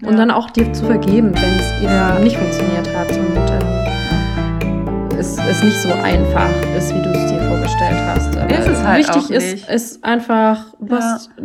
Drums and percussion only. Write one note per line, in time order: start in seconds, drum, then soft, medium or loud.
0.58 high bongo medium
0.58 high conga soft
0.58 claves medium
0.83 high bongo soft
0.83 high conga soft
1.08 high bongo medium
1.08 high conga medium
1.33 high bongo soft
1.33 high conga soft
1.59 high bongo medium
1.59 high conga soft
1.59 claves medium
1.84 high bongo soft
1.84 high conga soft
2.09 high bongo soft
2.09 low bongo medium
2.09 high conga medium
2.34 high conga soft
2.34 claves medium
2.59 high bongo medium
2.59 high conga soft
2.85 high bongo soft
2.85 high conga soft
3.09 high bongo medium
3.09 high conga medium
3.09 claves medium
3.35 high bongo soft
3.61 high bongo medium
3.61 high conga soft
3.86 high bongo soft
3.86 high conga soft
3.86 claves medium
4.11 high bongo soft
4.11 low bongo medium
4.11 high conga medium
4.61 high bongo medium
4.61 high conga soft
4.61 claves medium
4.87 high bongo soft
4.87 high conga soft
5.11 high bongo medium
5.11 high conga medium
5.37 high bongo soft
5.37 high conga soft
5.62 high bongo medium
5.62 high conga soft
5.62 claves medium
5.88 high bongo soft
5.88 high conga soft
6.12 high bongo soft
6.12 low bongo medium
6.12 high conga medium
6.38 high conga soft
6.38 claves medium
6.63 high bongo medium
6.63 high conga soft
6.89 high bongo soft
6.89 high conga soft
7.14 high bongo medium
7.14 high conga soft
7.14 claves medium
7.39 high bongo soft
7.65 high bongo medium
7.65 high conga soft
7.90 high bongo soft
7.90 high conga medium
7.90 claves medium
8.16 high bongo medium
8.16 low conga medium
8.33 low bongo medium
8.42 low conga medium
8.50 low bongo medium
8.66 low bongo medium
8.66 low conga loud
8.66 claves medium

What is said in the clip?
Ja. Und dann auch dir zu vergeben, wenn es eben ja. nicht funktioniert hat. Und ähm, es, es nicht so einfach ist, wie du es dir vorgestellt hast. Aber ist es halt wichtig ist, ist einfach, was ja.